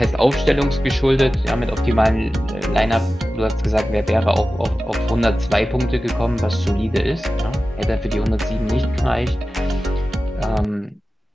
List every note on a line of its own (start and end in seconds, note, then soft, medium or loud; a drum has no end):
0.00 0.14 C#2 medium
0.00 3.17 F#3 medium
0.00 10.65 C#4 medium
0.00 0.24 C#4 medium
0.00 0.24 F#4 medium
0.00 3.17 G#4 medium
0.00 0.25 G#4 medium
0.00 3.17 A#4 medium
0.00 0.25 A#4 medium
0.00 0.35 F5 loud
0.00 kick loud
0.00 closed hi-hat medium
0.04 0.13 C#4 medium
0.18 0.28 D#4 medium
0.32 0.55 F#1 loud
0.32 0.53 C#4 loud
0.32 0.53 F#4 loud
0.32 0.53 G#4 loud
0.32 0.53 A#4 loud
0.32 0.60 D#5 medium
0.32 muted clean electric guitar stroke soft
0.32 clap loud
0.32 closed hi-hat loud
0.47 0.57 F4 medium
0.47 closed hi-hat medium
0.61 0.84 F#1 medium
0.61 0.82 C#4 loud
0.61 0.71 C#4 medium
0.61 0.82 F#4 loud
0.61 0.82 G#4 medium
0.61 0.82 A#4 loud
0.61 2.31 C#5 medium
0.61 closed hi-hat medium
0.90 1.36 F#1 loud
0.90 1.11 C#4 loud
0.90 1.11 F#4 medium
0.90 1.00 F#4 medium
0.90 1.11 G#4 loud
0.90 1.11 A#4 loud
0.90 kick loud
0.90 closed hi-hat loud
1.05 muted clean electric guitar stroke soft
1.19 1.40 C#4 medium
1.19 1.29 D#4 medium
1.19 1.40 F#4 medium
1.19 1.40 G#4 medium
1.19 1.40 A#4 medium
1.19 closed hi-hat medium
1.34 kick loud
1.48 1.71 F#1 medium
1.48 1.57 C#4 medium
1.48 1.69 C#4 loud
1.48 1.69 F#4 medium
1.48 1.69 G#4 medium
1.48 1.69 C#5 loud
1.48 clap loud
1.48 closed hi-hat loud
1.77 2.44 C#2 medium
1.77 1.98 C#4 medium
1.77 1.98 F#4 medium
1.77 1.98 G#4 medium
1.77 1.98 A#4 loud
1.77 muted clean electric guitar stroke soft
1.77 closed hi-hat medium
1.91 2.01 G#3 medium
2.06 2.26 C#4 medium
2.06 2.26 F#4 medium
2.06 2.27 G#4 medium
2.06 2.27 A#4 loud
2.06 muted clean electric guitar stroke soft
2.06 kick loud
2.06 closed hi-hat medium
2.34 2.44 A#3 medium
2.34 2.55 C#4 medium
2.34 2.55 F#4 medium
2.34 2.55 G#4 medium
2.34 2.55 A#4 loud
2.34 kick loud
2.34 closed hi-hat medium
2.49 2.58 G#3 medium
2.49 closed hi-hat medium
2.63 2.86 F#1 loud
2.63 2.84 C#4 loud
2.63 2.84 F#4 loud
2.63 2.84 G#4 loud
2.63 2.84 C5 loud
2.63 muted clean electric guitar stroke soft
2.63 clap loud
2.63 closed hi-hat medium
2.78 2.87 A#3 medium
2.78 closed hi-hat medium
2.92 3.15 F2 medium
2.92 3.02 C#4 medium
2.92 3.13 C#4 loud
2.92 3.13 F#4 loud
2.92 3.13 G#4 loud
2.92 3.13 A#4 loud
2.92 open hi-hat medium
3.21 3.66 A#1 loud
3.21 3.30 A#3 medium
3.21 7.50 A#3 medium
3.21 3.42 C#4 loud
3.21 3.42 F4 medium
3.21 3.42 A#4 medium
3.21 3.81 C5 loud
3.21 3.42 C5 loud
3.21 kick loud
3.21 closed hi-hat loud
3.35 muted clean electric guitar stroke soft
3.50 3.71 C#4 medium
3.50 3.59 C#4 medium
3.50 3.71 F4 medium
3.50 3.71 A#4 medium
3.50 3.71 C#5 medium
3.50 closed hi-hat medium
3.65 kick loud
3.78 4.01 A#1 loud
3.78 3.88 C4 medium
3.78 3.99 C#4 medium
3.78 3.99 F4 medium
3.78 4.00 A#4 medium
3.78 4.00 C5 medium
3.78 4.33 C#5 loud
3.78 clap loud
3.78 closed hi-hat loud
4.07 4.75 F2 loud
4.07 4.28 C#4 medium
4.07 4.28 F4 medium
4.07 4.28 A#4 medium
4.07 4.28 C5 medium
4.07 muted clean electric guitar stroke soft
4.07 closed hi-hat medium
4.22 4.32 A#3 medium
4.36 4.57 C#4 medium
4.36 4.57 F4 medium
4.36 4.57 A#4 medium
4.36 4.57 C5 medium
4.36 4.90 F5 loud
4.36 muted clean electric guitar stroke soft
4.36 kick loud
4.36 closed hi-hat medium
4.65 4.86 C#4 medium
4.65 4.75 C#4 medium
4.65 4.86 F4 medium
4.65 4.86 A#4 medium
4.65 4.86 C5 medium
4.65 kick loud
4.65 closed hi-hat medium
4.80 4.89 D#4 medium
4.94 5.17 A#1 loud
4.94 5.15 C#4 loud
4.94 5.15 F4 loud
4.94 5.15 A#4 loud
4.94 5.15 C5 loud
4.94 5.48 D#5 loud
4.94 muted clean electric guitar stroke soft
4.94 clap loud
4.94 closed hi-hat loud
5.08 5.18 F4 medium
5.08 closed hi-hat medium
5.23 5.45 A#1 loud
5.23 5.32 C#4 medium
5.23 5.44 C#4 loud
5.23 5.44 F4 medium
5.23 5.44 A#4 medium
5.23 5.44 C#5 loud
5.23 closed hi-hat medium
5.52 5.97 A#1 loud
5.52 5.61 A#3 medium
5.52 5.72 C#4 loud
5.52 5.73 F4 loud
5.52 5.73 A#4 loud
5.52 5.73 C5 loud
5.52 6.11 C#5 loud
5.52 kick loud
5.52 closed hi-hat loud
5.66 muted clean electric guitar stroke soft
5.80 6.01 C#4 medium
5.80 5.90 C#4 medium
5.80 6.01 F4 medium
5.80 6.01 A#4 medium
5.80 6.02 C5 medium
5.80 closed hi-hat medium
6.09 6.32 A#1 loud
6.09 6.19 C4 medium
6.09 6.30 C#4 medium
6.09 6.30 F4 medium
6.09 6.30 A#4 medium
6.09 6.69 D#5 loud
6.09 6.30 D#5 medium
6.09 clap loud
6.09 closed hi-hat loud
6.38 7.06 F2 medium
6.38 6.59 C#4 medium
6.38 6.59 F4 medium
6.38 6.59 A#4 medium
6.38 6.59 C5 medium
6.38 muted clean electric guitar stroke soft
6.38 closed hi-hat medium
6.53 6.62 A#3 medium
6.67 6.88 C#4 medium
6.67 6.88 F4 medium
6.67 6.88 A#4 medium
6.67 6.88 C#5 medium
6.67 7.14 F5 loud
6.67 muted clean electric guitar stroke soft
6.67 kick loud
6.67 closed hi-hat loud
6.96 7.17 C#4 medium
6.96 7.05 C#4 medium
6.96 7.17 F4 medium
6.96 7.17 A#4 medium
6.96 7.17 C5 medium
6.96 kick loud
6.96 closed hi-hat medium
7.10 7.20 D#4 medium
7.18 7.25 D#5 medium
7.25 7.48 G#1 loud
7.25 7.46 C#4 loud
7.25 7.46 F4 loud
7.25 7.46 A#4 loud
7.25 7.46 C5 loud
7.25 7.65 C#5 medium
7.25 muted clean electric guitar stroke soft
7.25 clap loud
7.25 closed hi-hat loud
7.39 7.49 F4 medium
7.39 closed hi-hat medium
7.54 7.76 F#1 medium
7.54 10.65 F#3 medium
7.54 8.00 C#4 medium
7.54 7.63 C#4 medium
7.54 8.00 F#4 medium
7.54 9.82 G#4 medium
7.54 8.00 G#4 medium
7.54 10.65 A#4 medium
7.54 8.00 A#4 medium
7.54 kick loud
7.54 closed hi-hat medium
7.83 8.28 F#1 loud
7.83 7.92 F#4 medium
7.83 8.42 C#5 loud
7.83 kick loud
7.83 closed hi-hat loud
7.97 muted clean electric guitar stroke soft
8.11 8.32 C#4 medium
8.11 8.21 D#4 medium
8.11 8.32 F#4 medium
8.11 8.32 G#4 medium
8.11 8.32 A#4 medium
8.11 closed hi-hat medium
8.26 kick loud
8.40 8.63 F#1 loud
8.40 8.61 C#4 medium
8.40 8.50 C#4 loud
8.40 8.61 F#4 medium
8.40 8.61 G#4 medium
8.40 8.61 A#4 medium
8.40 8.69 D#5 loud
8.40 clap loud
8.40 closed hi-hat loud
8.69 9.37 C#2 medium
8.69 8.90 C#4 medium
8.69 8.90 F#4 medium
8.69 8.90 G#4 medium
8.69 8.90 A#4 medium
8.69 8.83 D#5 loud
8.69 muted clean electric guitar stroke soft
8.69 closed hi-hat medium
8.83 8.93 A#3 medium
8.98 9.19 C#4 medium
8.98 9.19 F#4 medium
8.98 9.19 G#4 medium
8.98 9.19 C5 medium
8.98 9.58 F5 loud
8.98 muted clean electric guitar stroke soft
8.98 kick loud
8.98 closed hi-hat medium
9.27 9.48 C#4 medium
9.27 9.36 C#4 medium
9.27 9.48 F#4 medium
9.27 9.48 G#4 medium
9.27 9.48 A#4 medium
9.27 kick loud
9.27 closed hi-hat medium
9.41 9.51 D#4 medium
9.56 9.79 F#1 loud
9.56 9.77 C#4 loud
9.56 9.77 F#4 loud
9.56 9.77 G#4 loud
9.56 9.77 A#4 loud
9.56 10.10 D#5 medium
9.56 muted clean electric guitar stroke soft
9.56 clap loud
9.56 closed hi-hat loud
9.70 9.80 F4 medium
9.70 closed hi-hat medium
9.85 10.07 F#1 medium
9.85 9.94 C#4 medium
9.85 10.05 C#4 loud
9.85 10.05 F#4 medium
9.85 10.65 F#4 medium
9.85 10.05 G#4 medium
9.85 10.06 A#4 loud
9.85 closed hi-hat medium
10.13 10.59 F#1 loud
10.13 10.23 A#3 medium
10.13 10.34 C#4 loud
10.13 10.34 F#4 medium
10.13 10.34 G#4 medium
10.13 10.34 A#4 loud
10.13 10.65 C#5 loud
10.13 kick loud
10.13 closed hi-hat loud
10.28 muted clean electric guitar stroke soft
10.42 10.63 C#4 medium
10.42 10.52 D#4 medium
10.42 10.63 F#4 medium
10.42 10.63 G#4 medium
10.42 10.63 A#4 medium
10.42 closed hi-hat medium
10.57 kick loud